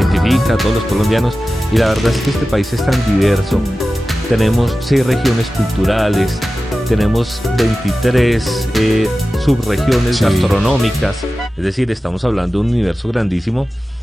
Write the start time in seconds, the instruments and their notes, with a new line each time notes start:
0.01 fingered electric bass F#1, supersaw synth F#3 C#4 E4 A4, synth pluck A3 C#4 E4 F#4 A4, soft synth lead B4, kick, shaker
0.16 closed hi-hat, shaker
0.31 soft synth lead C#5, open hi-hat, shaker
0.45 fingered electric bass F#1, synth pluck A3 C#4 E4 F#4 B4, closed hi-hat, shaker
0.60 kick, snare, clap, shaker
0.74 synth pluck A3 C#4 E4 F#4 A4, closed hi-hat, shaker
0.89 fingered electric bass F#1, soft synth lead B4, open hi-hat, shaker
1.03 soft synth lead A4, closed hi-hat, shaker
1.18 kick, shaker
1.33 closed hi-hat, shaker
1.47 fingered electric bass E1, open hi-hat, shaker
1.62 closed hi-hat, shaker
1.76 fingered electric bass E1, kick, snare, shaker
1.86 snare
1.91 closed hi-hat, shaker
1.96 snare
2.05 fingered electric bass B1, synth pluck A3 C#4 E4 F#4 A4, snare, open hi-hat, shaker
2.15 snare
2.20 closed hi-hat, shaker
2.25 snare
2.34 fingered electric bass E1, supersaw synth E3 B3 D4 G4, synth pluck D4 E4 G4 B4, analog synth lead D5, kick, shaker
2.49 closed hi-hat, shaker
2.64 open hi-hat, shaker
2.78 fingered electric bass E1, synth pluck D4 E4 G4 B4, analog synth lead F#5, closed hi-hat, shaker
2.93 analog synth lead E5, kick, snare, clap, shaker
3.08 closed hi-hat, shaker
3.22 fingered electric bass G1, analog synth lead D5, open hi-hat, shaker
3.36 closed hi-hat, shaker
3.51 fingered electric bass E1, synth pluck D4 E4 G4 B4, kick, shaker
3.65 closed hi-hat, shaker
3.80 fingered electric bass E1, synth pluck D4 E4 G4 C#5, analog synth lead B4, open hi-hat, shaker
3.95 closed hi-hat, shaker
4.09 fingered electric bass E2, kick, snare, clap, shaker
4.24 synth pluck D4 E4 G4 B4, closed hi-hat, shaker
4.38 fingered electric bass E1, analog synth lead B4, open hi-hat, shaker
4.53 fingered electric bass F#1, closed hi-hat, shaker
4.67 fingered electric bass B1, supersaw synth A3, synth pluck D4 F#4 A4 B4, analog synth lead D5, kick, shaker
4.82 closed hi-hat, shaker
4.96 open hi-hat, shaker
5.11 fingered electric bass B1, synth pluck D4 F#4 A4 B4, analog synth lead F#5, closed hi-hat, shaker
5.26 kick, snare, clap, shaker
5.40 closed hi-hat, shaker
5.55 fingered electric bass A1, analog synth lead E5, open hi-hat, shaker
5.70 closed hi-hat, shaker
5.84 synth pluck D4 F#4 A4 C#5, analog synth lead E5, kick, shaker
5.99 closed hi-hat, shaker
6.13 fingered electric bass A1, synth pluck D4 F#4 A4 C#5, analog synth lead F#5, open hi-hat, shaker
6.28 closed hi-hat, shaker
6.42 fingered electric bass B1, analog synth lead F#5, kick, snare, clap, shaker
6.57 synth pluck D4 F#4 A4 B4, closed hi-hat, shaker
6.71 fingered electric bass B1, supersaw synth G3 F#5, synth pluck D4 F#4 G4 B4, analog synth lead D5, open hi-hat, shaker
6.86 closed hi-hat, shaker
7.00 analog synth lead D5, kick, shaker
7.15 closed hi-hat, shaker
7.30 open hi-hat, shaker
7.44 fingered electric bass B1, synth pluck D4 F#4 G4 B4, analog synth lead F#5, closed hi-hat, shaker
7.59 analog synth lead E5, kick, snare, clap, shaker
7.74 closed hi-hat, shaker
7.88 fingered electric bass B1, analog synth lead D5, open hi-hat, shaker
8.03 closed hi-hat, shaker
8.17 fingered electric bass D2, synth pluck D4 F#4 G4 B4, kick, shaker
8.32 closed hi-hat, shaker
8.46 fingered electric bass B1, synth pluck D4 F#4 G4 B4, analog synth lead B4, open hi-hat, shaker
8.61 closed hi-hat, shaker
8.75 fingered electric bass B2, kick, snare, clap, shaker
8.90 synth pluck D4 F#4 G4 C#5, closed hi-hat, shaker
9.04 fingered electric bass B1, analog synth lead B4, open hi-hat, shaker
9.19 fingered electric bass A1, closed hi-hat, shaker
9.34 fingered electric bass D2, supersaw synth D3 A3 C#5, synth pluck D4 F#4 A4 C#5, analog synth lead C#5, kick, noise sweep, shaker
9.49 closed hi-hat, shaker
9.63 open hi-hat, shaker
9.77 fingered electric bass D2, synth pluck D4 F#4 A4 C#5, analog synth lead E5, closed hi-hat, shaker
9.92 kick, snare, clap, shaker
10.07 closed hi-hat, shaker
10.21 fingered electric bass D2, analog synth lead D5, open hi-hat, shaker
10.36 closed hi-hat, shaker
10.50 fingered electric bass C#2, synth pluck D4 F#4 A4 C#5, analog synth lead D5, kick, shaker
10.65 fingered electric bass C#2, closed hi-hat, shaker
10.79 synth pluck D4 F#4 A4 C#5, analog synth lead E5, open hi-hat, shaker
10.94 fingered electric bass D2, closed hi-hat, shaker
11.23 synth pluck D4 F#4 A4 C#5
11.38 analog synth lead F#5, soft synth lead B5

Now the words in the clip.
identifica a todos los colombianos. Y la verdad es que este país es tan diverso. Tenemos seis regiones culturales, tenemos 23 eh, subregiones Sí. gastronómicas, es decir, estamos hablando de un universo grandísimo